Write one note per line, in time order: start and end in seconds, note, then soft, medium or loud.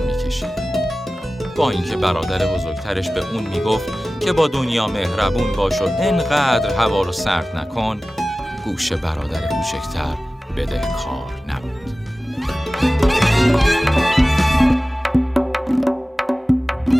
0.00 0.37 E1 medium
0.00 0.37 B4 medium
0.42 0.57 D#5 loud
0.56 1.03 B1 medium
0.56 0.74 E5 loud
0.74 0.90 D#5 loud
0.90 1.06 C#5 medium
1.07 1.23 C5 loud
1.22 1.46 B1 medium
1.22 1.40 B4 medium
1.40 1.55 A4 medium
1.56 1.84 G#1 medium
1.56 1.72 G#4 medium
1.73 1.88 G4 medium
1.89 2.17 A1 medium
1.89 2.06 F#4 medium
2.07 2.16 D#4 medium
2.22 2.50 B1 medium
2.22 2.39 F#5 loud
2.40 2.55 D#5 loud
2.55 3.01 C#2 medium
2.55 3.05 E5 loud
3.06 3.21 D#5 loud
3.21 3.49 C#2 medium
3.21 3.38 C#5 loud
3.38 3.54 E4 medium
3.54 3.82 B1 medium
3.54 3.72 G#4 medium
3.72 3.87 B4 medium
3.87 4.34 A1 medium
3.87 4.04 C#5 medium
4.05 4.20 A4 loud
4.21 4.38 G#4 medium
4.37 4.53 B4 medium
4.53 5.00 E2 medium
4.53 4.71 C#5 loud
4.71 4.87 E4 medium
4.88 5.04 A4 medium
5.05 5.21 C#5 loud
5.20 5.66 E1 medium
5.20 5.37 B4 medium
5.38 5.53 C5 medium
5.54 5.70 C#5 medium
5.71 5.86 D#5 loud
5.86 6.32 B1 medium
5.86 6.03 E5 loud
6.04 6.20 G#4 medium
6.20 6.36 B4 medium
6.37 6.52 E5 loud
6.52 6.99 B1 medium
6.52 6.69 D#5 medium
6.69 6.85 B4 medium
6.86 7.02 A4 medium
7.03 7.18 C#5 medium
7.18 7.65 F#2 medium
7.18 7.81 D#5 medium
7.85 8.31 C#2 medium
8.02 8.18 C#5 medium
8.18 8.65 G#5 loud
8.51 8.97 G#1 medium
9.17 9.64 A1 medium
9.34 9.50 E5 medium
9.50 9.97 A5 loud
9.83 10.30 E1 medium
10.49 10.96 E1 medium
10.67 10.83 E5 medium
10.83 11.30 B5 loud
11.16 11.44 C#2 medium
11.48 11.77 B1 loud
11.82 12.28 A1 medium
12.48 12.95 E2 medium
12.48 12.66 C#5 medium
12.66 12.81 A4 medium
12.82 12.99 B4 medium
12.99 13.15 G#4 medium
13.15 13.61 A1 medium
13.15 13.32 A4 medium
13.32 13.48 F#4 medium
13.48 13.65 E4 medium
13.65 13.81 G#4 medium
13.81 14.28 E2 medium
13.81 13.98 A4 medium
13.98 14.08 C#5 loud
14.47 14.73 E1 medium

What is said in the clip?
می کشید. با اینکه برادر بزرگترش به اون می‌گفت که با دنیا مهربون باش و انقدر هوا رو سرد نکن گوش برادر کوچکتر بدهکار نبود